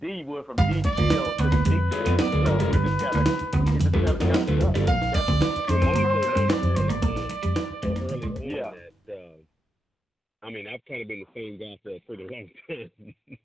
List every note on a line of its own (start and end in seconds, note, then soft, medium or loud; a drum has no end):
0.58 0.80 G1 loud
0.58 0.67 G3 medium
0.58 0.70 F5 loud
0.58 kick medium
0.58 closed hi-hat medium
0.58 muted conga medium
0.71 snare soft
0.84 1.42 D5 loud
0.84 muted clean electric guitar stroke soft
0.84 kick medium
0.84 closed hi-hat medium
0.84 muted conga medium
0.97 1.10 D2 medium
0.97 1.08 A#3 medium
0.97 kick loud
0.97 closed hi-hat soft
1.10 muted clean electric guitar stroke soft
1.10 snare loud
1.10 closed hi-hat loud
1.10 high conga medium
1.25 muted fingered electric bass stroke soft
1.25 closed hi-hat soft
1.38 1.61 D2 medium
1.38 1.47 B3 medium
1.38 1.65 B4 medium
1.38 closed hi-hat medium
1.52 1.61 A#3 medium
1.52 kick medium
1.52 snare soft
1.52 closed hi-hat medium
1.65 1.88 F2 loud
1.65 1.74 G3 medium
1.65 2.16 B4 medium
1.65 closed hi-hat loud
1.65 muted conga soft
1.65 low conga medium
1.92 2.12 F4 medium
1.92 2.12 A4 medium
1.92 2.12 D5 medium
1.92 muted clean electric guitar stroke soft
1.92 closed hi-hat medium
2.06 2.17 F2 medium
2.06 2.15 B3 medium
2.06 closed hi-hat medium
2.19 2.28 B3 medium
2.19 2.48 D5 medium
2.19 snare loud
2.19 closed hi-hat medium
2.19 high conga medium
2.32 2.44 D2 medium
2.32 2.53 F4 medium
2.32 2.53 A4 medium
2.32 2.52 B4 medium
2.32 closed hi-hat soft
2.46 2.61 G1 medium
2.46 2.75 A#4 medium
2.46 muted clean electric guitar stroke soft
2.46 closed hi-hat medium
2.46 high conga medium
2.59 2.72 F1 medium
2.59 2.68 G3 medium
2.59 2.70 F4 medium
2.59 2.69 A4 medium
2.59 2.69 D5 medium
2.59 closed hi-hat medium
2.73 2.95 G1 loud
2.73 2.82 G3 medium
2.73 3.80 B4 medium
2.73 kick loud
2.73 closed hi-hat medium
2.73 muted conga medium
2.86 snare soft
2.99 muted clean electric guitar stroke soft
2.99 closed hi-hat medium
2.99 muted conga medium
3.12 3.25 D2 medium
3.12 3.23 A#3 medium
3.12 snare soft
3.12 closed hi-hat soft
3.26 muted clean electric guitar stroke soft
3.26 snare loud
3.26 closed hi-hat loud
3.26 high conga medium
3.39 muted fingered electric bass stroke medium
3.39 closed hi-hat soft
3.53 3.76 D2 medium
3.53 3.62 B3 medium
3.53 kick loud
3.53 closed hi-hat medium
3.67 3.76 A#3 medium
3.67 snare soft
3.67 closed hi-hat soft
3.79 4.03 F2 loud
3.79 closed hi-hat loud
3.79 muted conga medium
3.79 low conga medium
3.94 4.03 G3 medium
3.94 4.07 F4 medium
3.94 4.06 A4 medium
3.94 4.06 B4 medium
3.94 kick medium
4.07 muted clean electric guitar stroke soft
4.07 kick loud
4.07 closed hi-hat medium
4.07 muted conga soft
4.20 4.32 F2 medium
4.20 4.29 B3 medium
4.20 4.31 F4 medium
4.20 4.30 A4 medium
4.20 4.30 D5 medium
4.20 snare soft
4.20 closed hi-hat medium
4.33 4.42 B3 medium
4.33 snare loud
4.33 closed hi-hat medium
4.33 high conga medium
4.47 4.59 D2 medium
4.47 4.61 F4 medium
4.47 4.60 A4 medium
4.47 4.60 B4 medium
4.47 muted clean electric guitar stroke soft
4.47 closed hi-hat soft
4.61 4.72 F1 medium
4.61 kick medium
4.61 closed hi-hat medium
4.61 high conga medium
4.74 4.86 G1 medium
4.74 4.83 G3 medium
4.74 4.85 F4 soft
4.74 4.84 A4 medium
4.74 4.84 D5 medium
4.74 snare soft
4.74 closed hi-hat medium
4.87 5.10 A#1 loud
4.87 4.96 A#3 medium
4.87 5.12 F5 loud
4.87 kick loud
4.87 closed hi-hat medium
4.87 muted conga medium
5.02 snare soft
5.14 5.70 D5 loud
5.14 muted clean electric guitar stroke soft
5.14 kick medium
5.14 closed hi-hat medium
5.14 muted conga medium
5.28 5.39 D2 medium
5.28 5.36 C4 medium
5.28 kick medium
5.28 closed hi-hat soft
5.41 muted clean electric guitar stroke soft
5.41 snare loud
5.41 closed hi-hat loud
5.41 high conga medium
5.56 muted fingered electric bass stroke medium
5.56 closed hi-hat soft
5.68 5.96 F2 medium
5.68 5.77 D4 medium
5.68 6.51 C5 loud
5.68 closed hi-hat medium
5.82 5.90 C4 medium
5.82 kick loud
5.82 snare soft
5.82 closed hi-hat soft
5.94 6.18 G2 medium
5.94 6.04 A#3 medium
5.94 closed hi-hat loud
5.94 muted conga medium
5.94 low conga medium
6.22 muted clean electric guitar stroke soft
6.22 closed hi-hat medium
6.35 6.47 G2 medium
6.35 6.44 C4 medium
6.35 closed hi-hat medium
6.49 6.58 C4 medium
6.49 6.77 D5 medium
6.49 snare loud
6.49 closed hi-hat medium
6.49 high conga medium
6.63 6.74 F2 medium
6.63 closed hi-hat soft
6.76 6.90 G1 loud
6.76 6.90 C5 medium
6.76 muted clean electric guitar stroke soft
6.76 closed hi-hat medium
6.76 high conga medium
6.89 7.03 G#1 loud
6.89 6.98 A#3 medium
6.89 8.64 D5 medium
6.89 closed hi-hat medium
7.02 7.25 A#1 loud
7.02 7.11 A#3 medium
7.02 kick loud
7.02 closed hi-hat medium
7.02 muted conga medium
7.16 snare soft
7.16 closed hi-hat soft
7.29 muted clean electric guitar stroke soft
7.29 closed hi-hat medium
7.29 muted conga soft
7.43 7.55 F2 medium
7.43 7.51 G3 medium
7.43 closed hi-hat medium
7.56 muted clean electric guitar stroke soft
7.56 snare loud
7.56 closed hi-hat loud
7.56 high conga medium
7.70 muted fingered electric bass stroke soft
7.83 8.06 F2 medium
7.83 7.92 G#3 medium
7.83 kick medium
7.83 closed hi-hat medium
7.96 8.05 A#3 medium
7.96 snare soft
7.96 closed hi-hat medium
8.09 8.22 A#2 medium
8.09 closed hi-hat loud
8.09 muted conga soft
8.09 low conga medium
8.22 8.35 A#2 loud
8.22 8.32 G#3 medium
8.22 kick medium
8.22 closed hi-hat soft
8.36 muted clean electric guitar stroke soft
8.36 kick loud
8.36 closed hi-hat medium
8.50 8.62 G#2 medium
8.50 8.60 G3 medium
8.50 snare soft
8.50 closed hi-hat medium
8.64 8.72 F3 medium
8.64 snare medium
8.64 closed hi-hat medium
8.64 high conga medium
8.77 8.89 F1 medium
8.77 muted clean electric guitar stroke soft
8.77 snare medium
8.77 closed hi-hat soft
8.90 9.02 G1 medium
8.90 snare medium
8.90 open hi-hat medium
8.90 high conga medium
9.05 9.16 G#1 loud
9.05 9.14 F3 medium
9.05 snare medium
9.05 closed hi-hat medium